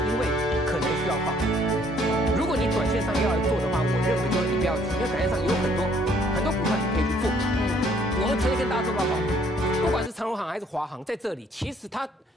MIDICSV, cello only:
0, 0, Header, 1, 2, 480
1, 0, Start_track
1, 0, Tempo, 584226
1, 1150, Time_signature, 4, 2, 24, 8
1, 8278, End_track
2, 0, Start_track
2, 0, Title_t, "Cello"
2, 0, Program_c, 0, 42
2, 0, Note_on_c, 0, 50, 88
2, 651, Note_off_c, 0, 50, 0
2, 655, Note_on_c, 0, 54, 95
2, 1149, Note_on_c, 0, 52, 96
2, 1162, Note_off_c, 0, 54, 0
2, 1627, Note_off_c, 0, 52, 0
2, 1632, Note_on_c, 0, 52, 95
2, 2112, Note_on_c, 0, 54, 92
2, 2124, Note_off_c, 0, 52, 0
2, 2592, Note_on_c, 0, 52, 93
2, 2604, Note_off_c, 0, 54, 0
2, 2844, Note_on_c, 0, 54, 107
2, 2856, Note_off_c, 0, 52, 0
2, 3540, Note_on_c, 0, 57, 97
2, 3553, Note_off_c, 0, 54, 0
2, 3789, Note_on_c, 0, 55, 89
2, 3801, Note_off_c, 0, 57, 0
2, 4026, Note_on_c, 0, 54, 93
2, 4038, Note_off_c, 0, 55, 0
2, 4268, Note_on_c, 0, 52, 90
2, 4281, Note_off_c, 0, 54, 0
2, 4514, Note_on_c, 0, 54, 94
2, 4526, Note_off_c, 0, 52, 0
2, 4984, Note_off_c, 0, 54, 0
2, 4989, Note_on_c, 0, 55, 109
2, 5473, Note_on_c, 0, 57, 113
2, 5485, Note_off_c, 0, 55, 0
2, 5938, Note_on_c, 0, 59, 106
2, 5950, Note_off_c, 0, 57, 0
2, 6428, Note_on_c, 0, 57, 104
2, 6440, Note_off_c, 0, 59, 0
2, 6913, Note_on_c, 0, 54, 101
2, 6926, Note_off_c, 0, 57, 0
2, 7384, Note_on_c, 0, 52, 103
2, 7396, Note_off_c, 0, 54, 0
2, 7632, Note_on_c, 0, 54, 92
2, 7644, Note_off_c, 0, 52, 0
2, 7866, Note_off_c, 0, 54, 0
2, 7871, Note_on_c, 0, 54, 102
2, 8107, Note_on_c, 0, 50, 95
2, 8119, Note_off_c, 0, 54, 0
2, 8278, Note_off_c, 0, 50, 0
2, 8278, End_track
0, 0, End_of_file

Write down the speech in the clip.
因为可能需要放。哦，如果你短线上要来做的话，我认为就是你不要急，因为短线上有很多很多股票你可以去做。嗯，我们昨天跟大家做报告，不管是长荣航还是华航，在这里其实它